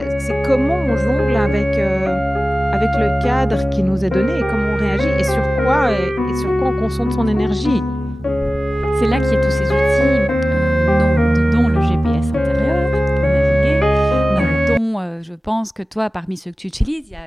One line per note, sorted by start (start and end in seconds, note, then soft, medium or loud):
0.00 2.06 C#2 medium
0.00 0.22 C#4 medium
0.00 0.90 C#5 medium
0.30 0.73 G#4 medium
0.88 1.10 C#4 medium
0.88 1.48 C5 medium
1.19 1.40 G#4 medium
1.47 1.91 C#4 medium
1.47 2.08 C#5 medium
2.06 4.11 C#2 medium
2.06 2.28 C#4 medium
2.06 3.82 F5 medium
2.35 2.79 G#4 medium
2.94 3.16 C#4 medium
3.23 3.45 G#4 medium
3.53 3.96 C#4 medium
4.10 6.16 C#2 medium
4.10 4.33 C4 medium
4.10 5.01 A#4 medium
4.41 4.84 G4 medium
4.99 5.21 C4 medium
4.99 5.29 C#5 medium
5.28 5.50 G4 medium
5.28 5.60 C5 medium
5.58 6.01 C4 medium
5.58 5.90 A#4 medium
5.88 6.20 G4 medium
6.16 8.18 C#2 medium
6.16 6.39 B3 medium
6.16 7.65 F#4 medium
6.47 6.90 F#4 medium
7.06 7.27 B3 medium
7.36 7.57 F#4 medium
7.65 8.08 B3 medium
8.24 10.31 C#2 medium
8.24 8.67 C#4 medium
8.24 9.14 G#4 medium
8.83 9.04 G#4 medium
9.12 9.55 C4 medium
9.12 9.71 C5 medium
9.70 9.92 G#4 medium
9.70 10.25 C#5 medium
10.01 10.22 C4 medium
10.29 12.36 D#2 medium
10.29 10.72 C4 medium
10.29 11.19 C5 medium
10.88 11.09 G4 medium
11.17 11.60 A#3 medium
11.17 11.76 A#4 medium
11.76 11.97 G4 medium
12.05 12.26 A#3 medium
12.34 14.42 C#2 medium
12.34 12.78 C#4 medium
12.34 13.26 C5 medium
12.93 13.15 G#4 medium
13.23 13.66 C#4 medium
13.23 13.83 C#5 medium
13.82 14.03 G#4 medium
13.82 14.41 D#5 medium
14.11 14.33 C4 medium
14.39 14.77 D#2 medium
14.39 14.77 C#4 medium
14.39 14.77 C#5 medium